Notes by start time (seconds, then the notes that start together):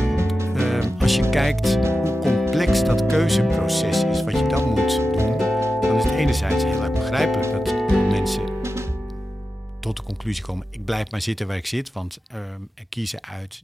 Already playing: B1 B2 A3 D4 F#4
0.17 F#2 F#3, kick, snare
0.38 snare
0.58 A3 D4 F#4, cross-stick, snare
0.79 kick, snare
1.00 A1 A2 G3 C4 E4, kick, snare
1.20 A1, cross-stick, snare
1.42 snare
1.63 G3 C4 E4, kick, snare
1.83 E2 E3, kick, cross-stick, snare
2.04 snare
2.24 G3 C4 E4, snare
2.46 kick, snare
2.67 A1 A2 G3 C4 E4, kick, cross-stick, snare
2.87 A1, snare
3.09 cross-stick, snare
3.29 G3 C4 E4, kick, snare
3.50 E2 E3, kick, snare
3.71 snare
3.91 G3 C4 E4, cross-stick, snare
4.13 kick, snare
4.33 D2 D3 C4 F#4 A4, kick, snare
4.54 D2, cross-stick, snare
4.76 C4 F#4 A4, snare
4.97 kick, snare
5.17 A1 A2, kick, cross-stick, snare
5.39 C4 F#4 A4, snare
5.61 snare
5.82 C4 F#4 A4, kick, snare
6.04 D2 D3 C4 F#4 A4, kick, cross-stick, snare
6.25 D2, snare
6.49 C4 F#4 A4, cross-stick, snare
6.71 kick, snare
6.94 A1 A2, kick, snare
7.18 C4 F#4 A4, snare
7.42 cross-stick, snare
7.65 B3 F#4 A4, kick, snare
7.88 G1 G3 B3 F#4, kick, crash
7.94 A4
8.63 snare
8.75 snare
8.88 kick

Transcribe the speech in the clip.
Ehm, als je kijkt hoe complex dat keuzeproces is, wat je dan moet doen, dan is het enerzijds heel erg begrijpelijk dat eh, mensen tot de conclusie komen: ik blijf maar zitten waar ik zit, want ehm, kiezen uit